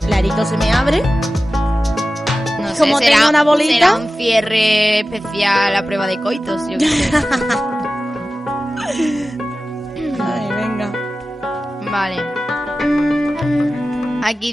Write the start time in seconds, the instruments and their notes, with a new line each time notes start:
Already playing: analog synth pad A2 A3 E4 C#5 E5, cello E3, kora C#4 C#5
0.12 analog synth bass A1, kick, darbuka tek, cabasa
0.29 kora C#4, cabasa
0.42 darbuka ka
0.60 analog synth bass G1, kora A5, darbuka tek, cabasa
0.73 kora C#5, kick, clap, cabasa
0.91 darbuka ka, cabasa
1.04 analog synth bass A1, kora A5, darbuka dum
1.22 darbuka ka, darbuka tek, cabasa
1.35 kick, darbuka ka, cabasa
1.53 analog synth bass A1, kora C#4, cabasa
1.85 cabasa
1.97 kora C#5, cabasa
2.16 cabasa
2.28 kora A5, clap, darbuka dum
2.46 kora A5, darbuka ka, cabasa
2.59 analog synth pad E3, kora E4
2.77 kora E4
2.90 kora E5
3.08 analog synth pad B3
3.21 kora E5
3.51 kora E4
3.92 analog synth pad F#4
4.44 kora E5
4.59 analog synth pad B5
5.24 kora E4
5.55 kora B4
5.68 kora E5
5.99 kora B4
6.48 kora E4
6.92 kora E5
7.23 kora B4
7.41 kora B4
7.53 analog synth pad B2, kora C#4
7.72 kora C#4
7.84 kora C#5
8.15 kora C#5
8.46 kora C#4
9.24 analog synth pad C#5 F#5
9.39 kora C#5
10.19 kora C#4
10.50 kora B4
10.63 kora C#5
10.94 kora B4
11.43 kora C#4
11.87 kora C#5
12.18 kora B4
12.36 kora B4
12.48 analog synth pad D3, kora D4, darbuka tek
12.67 kora D4
12.79 cello D4, kora D5, darbuka ka
12.98 analog synth pad A5, darbuka tek
13.08 analog synth pad A3, kora D5
13.28 darbuka ka
13.36 cello E4
13.41 cello D4, darbuka dum
13.60 darbuka tek
13.72 cello B3
14.03 darbuka tek